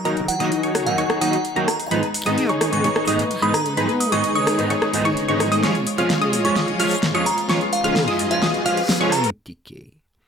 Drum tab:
HH |xxoxxxoxxxoxxxoo|xxoxxxoxxxoxxxox|xxoxxxoxxxoxxxoo|xxoxxxoxxxoxxxox|
SD |------r--r----r-|------r--r----r-|------r--r----r-|o---o---o---o---|

HH |xxoxxxoxxxoxxxoo|
SD |o---o---o---o---|